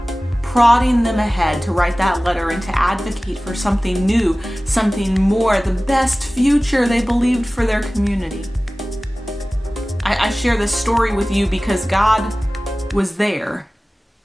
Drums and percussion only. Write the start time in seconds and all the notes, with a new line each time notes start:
0.08 open hi-hat
0.32 kick
0.57 open hi-hat
0.81 kick
1.05 open hi-hat
1.29 kick
1.53 open hi-hat
1.78 kick, shaker
1.90 shaker
2.02 open hi-hat
2.15 shaker
2.26 finger snap, kick, shaker
2.39 shaker
2.50 open hi-hat
2.63 shaker
2.74 kick, shaker
2.87 shaker
2.99 open hi-hat
3.11 shaker
3.23 finger snap, kick, shaker
3.36 shaker
3.47 open hi-hat
3.60 shaker
3.71 kick, shaker
3.84 shaker
3.95 open hi-hat
4.08 shaker
4.20 finger snap, kick, shaker
4.32 shaker
4.44 open hi-hat
4.57 shaker
4.68 kick, shaker
4.81 finger snap, shaker
4.92 open hi-hat
5.05 shaker
5.16 finger snap, kick, shaker
5.29 shaker
5.41 open hi-hat
5.53 shaker
5.65 kick, shaker
5.77 shaker
5.89 open hi-hat
6.02 shaker
6.13 finger snap, kick, shaker
6.26 shaker
6.37 open hi-hat
6.50 shaker
6.61 kick, shaker
6.74 shaker
6.86 open hi-hat
6.98 shaker
7.10 finger snap, kick, shaker
7.23 shaker
7.34 open hi-hat
7.47 shaker
7.58 kick, shaker
7.71 shaker
7.82 open hi-hat
7.95 shaker
8.07 finger snap, kick, shaker
8.19 shaker
8.31 open hi-hat
8.44 shaker
8.55 kick, shaker
8.68 finger snap, shaker
8.79 open hi-hat
8.92 shaker
9.03 finger snap, kick, shaker
9.16 shaker
9.28 open hi-hat
9.40 shaker
9.52 kick, shaker
9.65 shaker
9.76 open hi-hat
9.89 shaker
10.00 finger snap, kick, shaker
10.13 shaker
10.24 open hi-hat
10.37 shaker
10.49 kick, shaker
10.61 shaker
10.73 open hi-hat
10.86 shaker
10.97 finger snap, kick, shaker
11.10 shaker
11.21 open hi-hat
11.34 shaker
11.45 kick, shaker
11.58 shaker
11.70 open hi-hat
11.82 shaker
11.94 finger snap, kick, shaker
12.06 shaker
12.18 open hi-hat
12.31 shaker
12.42 kick, shaker
12.55 finger snap, shaker
12.66 open hi-hat
12.79 shaker
12.91 finger snap, kick, shaker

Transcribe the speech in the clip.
prodding them ahead to write that letter and to advocate for something new, something more, the best future they believed for their community. I, I share this story with you because God was there.